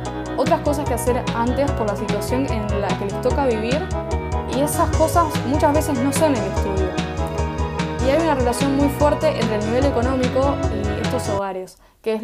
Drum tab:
CC |----------------|----------------|----------------|x---------------|
HH |x-x-x-x-x-x-x-x-|x-x-x-x-x-x-x-x-|x-x-x-x-x-x-x-o-|o-o-o-o-o-o-o-o-|
SD |----o-------o---|----o-------o---|----o-------o---|----o-------o---|
T1 |----------------|----------------|-------------o--|----------------|
T2 |----------------|----------------|--------------o-|----------------|
FT |----------------|----------------|---------------o|----------------|
BD |------o-o-o---o-|o-----o-o-o-----|o-----o-o-o-----|o-o---o-o-------|

CC |----------------|----------------|----------------|
HH |o-o-o-o-o-o-o-o-|o-o-o-o-o-o-o-o-|o-o-o-o-o-o-o-o-|
SD |----o-------o---|----o-------o---|----o-------o---|
T1 |----------------|----------------|----------------|
T2 |----------------|----------------|----------------|
FT |----------------|----------------|----------------|
BD |o-o---o-o-o---o-|--o---o-o-------|o-o---o-o-o-----|